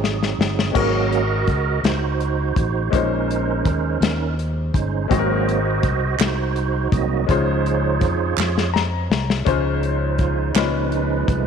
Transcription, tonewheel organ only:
Already playing: F#3 C4 D#4 G#4
0.75 F#3 A#3 C#4 F#4 A#4 D#5
1.84 D#4 F#4 C5
2.94 G#3 C#4 D#4 A#4 C5
4.74 G#3 C#4 D#4 C5
5.10 F#3 A#3 C4 F#4 C5 D#5
6.19 D#4 F#4 C5
6.92 F#3 A#3 C4 D#5
7.29 F3 D#4 F4 G#4 C5 C#5
9.46 F3 D#4 C5
10.20 F4
10.38 D#4
10.55 F3 G#3 D#4 B4
10.85 C4
10.92 C#4
11.28 B3
11.38 A3

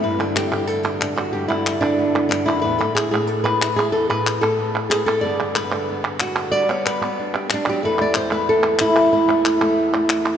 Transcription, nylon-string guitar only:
0.03 G2 B4
0.19 D3 A4
0.36 G4
0.52 D3 G4
0.67 A4
0.83 G4
1.02 D4
1.16 F#4
1.33 G2 G4
1.48 D3 E4
1.81 D3 D4
1.99 B3
2.15 B3
2.29 G2 D4
2.46 F#2 E4
2.62 E2 A2 B3 B4
2.66 E4
2.79 A2 A4
2.95 G#4
3.11 A2 G#4
3.27 A4
3.44 B4
3.62 E4
3.76 G#4
3.92 E2 A4
4.10 A2 B4
4.41 A2 A4
4.59 B3
4.90 G#4
5.06 A4
5.21 G2 D3 D5
5.25 B3 D4
5.40 D3
5.56 B4
5.74 D3
5.89 B3
6.21 F#4
6.37 G4
6.52 G3 D5
6.69 B3 C#5
6.87 B4
7.01 B3
7.19 D4
7.35 G4
7.50 G3 D4
7.67 F#3 G4
7.83 E2 A3 E4 A4 B4
7.99 A3 D5
8.17 C5
8.31 A3 B4
8.49 A4
8.81 E4
8.97 A3
9.13 E2 E4
9.28 A3
9.61 A3
9.94 A3

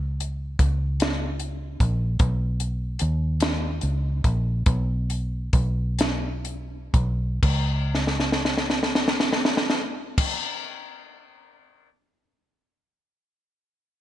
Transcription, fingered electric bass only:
Already playing: C#2
0.60 C#2
1.81 A#1
2.20 B1
3.02 D#2
3.83 C#2
4.25 A#1
4.67 B1
5.53 B1
6.94 B1
7.43 C#2

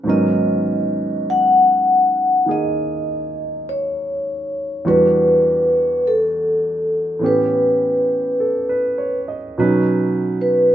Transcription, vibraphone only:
0.10 D#5
1.30 F#5
2.51 D#5
3.69 C#5
4.88 B4
6.07 A4
7.26 B4
10.41 B4

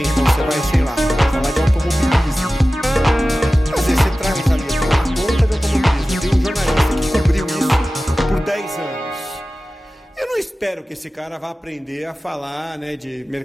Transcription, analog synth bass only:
0.04 A#1
0.63 G#1
0.74 D#1
0.97 D#1
1.56 C#2
2.14 D#1
2.26 F#1
2.49 D#1
2.60 D#1
2.83 D#1
3.42 C#2
3.53 D#1
3.76 A#1
4.23 D#1
4.46 D#1
4.69 D#1
5.28 C#2
5.86 D#1
5.98 F#1
6.21 D#1
6.32 D#1
6.56 D#1
7.15 C#2
7.25 D#1
8.07 D#2
8.18 D#1

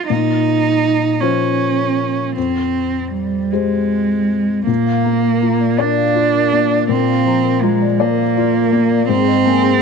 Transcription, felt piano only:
0.10 A#2
1.22 F3 F4 C5
2.37 F2
3.52 G#3 G4 C5
4.67 A#2
5.06 A#3
5.42 F4
5.78 D5
6.15 F4
6.52 A#3
6.89 A#2
7.26 F3
7.63 F4
8.00 D5
8.37 F4
8.72 A#3
9.09 G#2
9.45 A#3

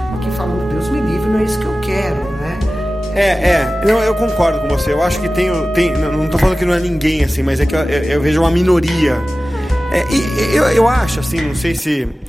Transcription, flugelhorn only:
Already playing: F#4
0.15 G#4
2.24 C#5
2.66 D#5
3.48 E5
3.92 D#5
4.75 C5
5.17 D#5
8.89 B4
9.51 G#4
9.70 B4
10.12 C#5

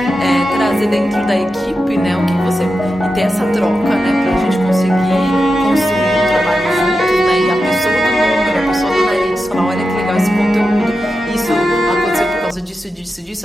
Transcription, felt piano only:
Already playing: G#2 B3 F#4 G#4 B4 D#5 F#5
0.08 F#2
0.28 C#4
0.50 F#4
0.70 A#4
0.92 C#5
1.13 F#5
1.34 C#5
1.55 A#4
1.76 C#4
1.96 F#2
2.18 D#4
2.39 F#4
2.59 A#4
2.79 D#5
3.00 F#5
3.21 D#5
3.42 A#4
3.62 D#4
3.84 F#2
4.05 C#4
4.26 F#4
4.47 A#4
4.69 C#5
4.90 F#5
5.11 C#5
5.32 A#4
5.53 C#4
5.73 G#2
5.95 B3
6.15 F#4
6.36 B4
6.58 F#4
6.78 F#5
6.99 B4
7.20 F#4
7.41 B3
7.62 F#2
7.84 A#3
8.04 F#4
8.26 C#5
8.46 A#4
8.68 F#5
8.89 A#4
9.11 C#5
9.32 A#3
9.54 F#2
9.75 A#3
9.96 F#4
10.16 D#5
10.38 A#4
10.59 F#5
10.81 A#4
11.03 D#5
11.26 A#3
11.49 D#2
11.71 A#3
11.93 F#4
12.15 F5
12.36 A#4

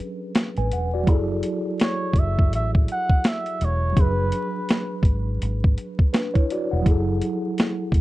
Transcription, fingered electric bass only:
0.58 A1
0.72 E1
1.08 F#1
2.14 F#1
2.53 A1
3.61 E1
3.97 F#1
5.03 G#1
5.42 G#1
6.73 E1
6.86 F#1
7.93 F#1

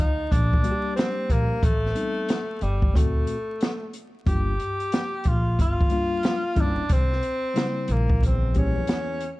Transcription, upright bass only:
0.00 D2
0.32 A#1
1.30 A#1
1.63 A1
2.62 G1
2.96 D2
4.27 G1
5.26 A#1
5.59 G1
6.57 G1
6.90 C2
7.89 A#1
8.76 F2

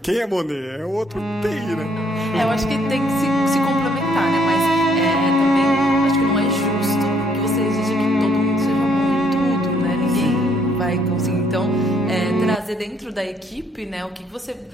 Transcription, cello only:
1.11 G#3
1.69 A3
2.85 C#4
4.00 E4
5.14 C#4
6.30 G#3
7.45 A3
8.60 C#4
9.74 B3
11.50 G#3
12.07 A3

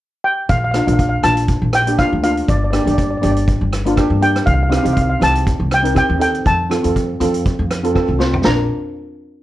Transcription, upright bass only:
0.49 A#1
0.87 A#1
1.24 A#1
1.62 A#1
2.13 D2
2.48 G1
2.87 G1
3.23 G1
3.61 G1
4.10 G2
4.47 C2
4.85 C2
5.21 C2
5.59 C2
6.10 D#2
6.46 F2
6.85 F2
7.20 F2
7.59 F2
8.08 C2
8.45 A#1

